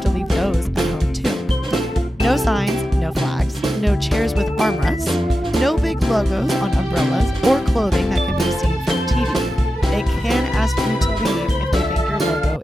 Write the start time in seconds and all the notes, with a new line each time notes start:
Already playing: C4 E4 G4
0.06 E1, kick, closed hi-hat, high conga
0.29 F1 C4 F4 A4, kick, snare, closed hi-hat, tambourine
0.53 kick, closed hi-hat, muted conga
0.65 F1
0.76 C4 F4 A4, snare, closed hi-hat, tambourine, high conga
0.80 C5 F5
1.00 F1, kick, closed hi-hat
1.24 F2 C4 F4 A4, snare, closed hi-hat, tambourine, muted conga
1.49 C2 C5, kick, closed hi-hat, muted conga, low conga
1.62 snare
1.68 A#1 C4 C5, high conga
1.73 F4 A4 C5 F5, snare, closed hi-hat, tambourine
1.96 B1 F4, kick, closed hi-hat, high conga
2.20 C2 C3 C4 E4 G4 A4, kick, snare, closed hi-hat, tambourine, muted conga
2.44 kick, closed hi-hat
2.56 C2
2.67 C4 E4 G4 C5 E5, snare, closed hi-hat, tambourine, high conga
2.92 C2, kick, closed hi-hat
3.15 C3 C4 E4 G4, snare, closed hi-hat, tambourine, muted conga
3.39 kick, closed hi-hat, muted conga, low conga
3.52 C2, snare
3.63 C2 E4 G4 A4 C5 E5, snare, closed hi-hat, tambourine, high conga
3.87 C#2 E4 G4, kick, closed hi-hat, high conga
4.11 D2 D3 D4 F4 A4, kick, snare, closed hi-hat, tambourine, muted conga
4.36 A4, kick, closed hi-hat
4.47 D2
4.58 D4 F4 G4 A4 D5 F5, snare, closed hi-hat, tambourine, high conga
4.82 D2 E4, kick, closed hi-hat
5.06 F2 D4 F4 A4, snare, closed hi-hat, tambourine, muted conga, low conga
5.30 muted upright bass stroke, kick, closed hi-hat, muted conga, low conga
5.42 A1, snare
5.53 D2 D4 F4 A4 D5 F5, snare, closed hi-hat, tambourine, high conga
5.77 D2, kick, closed hi-hat, high conga
5.90 C2
6.01 C2 C3 C4 E4 G4 G5, kick, snare, closed hi-hat, tambourine, muted conga
6.25 kick, closed hi-hat, muted conga
6.37 C2
6.48 C4 E4 G4 C5 E5, snare, closed hi-hat, tambourine, high conga
6.72 C2, kick, closed hi-hat
6.96 C3 C4 E4 G4, snare, closed hi-hat, tambourine, muted conga
7.20 G1, kick, closed hi-hat, muted conga, low conga
7.33 snare
7.43 D#1 C4 E4 G4 C5, snare, closed hi-hat, tambourine, high conga
7.47 G4 E5
7.67 E1, kick, closed hi-hat, high conga
7.92 F1 C4 F4 A4 A5, kick, snare, closed hi-hat, tambourine, muted conga
8.15 D5, kick, closed hi-hat, muted conga
8.28 F1
8.38 C4 F4 A4 C5 F5, snare, closed hi-hat, tambourine, high conga
8.42 A4
8.63 F1 A4, kick, closed hi-hat
8.87 F2 C4 F4 A4, snare, closed hi-hat, tambourine, muted conga
8.91 C5
9.11 C2, kick, closed hi-hat, muted conga, low conga
9.24 snare
9.33 A#1 C4 F4 A4 C5, snare, closed hi-hat, tambourine, high conga
9.37 A4 F5
9.58 B1, kick, closed hi-hat, high conga
9.82 C2 C3 C4 E4 G4 B4 B5, kick, snare, closed hi-hat, tambourine, muted conga
10.06 kick, closed hi-hat
10.17 C2
10.29 C4 E4 G4 C5 E5, snare, closed hi-hat, tambourine, high conga
10.53 C2, kick, closed hi-hat
10.77 C3 C4 E4 G4, snare, closed hi-hat, tambourine, muted conga
11.01 G1 E5, kick, closed hi-hat, muted conga, low conga
11.15 snare
11.24 C2 C4 E4 G4 A4 C5 D5 E5, snare, closed hi-hat, tambourine, high conga
11.48 C#2 C5, kick, closed hi-hat, high conga
11.73 D2 D3 D4 F4 A4 E5 A5, kick, snare, closed hi-hat, tambourine, muted conga
11.96 kick, closed hi-hat, muted conga
12.08 D2
12.20 D4 F4 A4 D5 F5, snare, closed hi-hat, tambourine, high conga
12.43 D2, kick, closed hi-hat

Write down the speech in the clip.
to leave those at home too. No signs, no flags, no chairs with armrests, no big logos on umbrellas or clothing that can be seen from TV. They can ask you to leave if they think your logo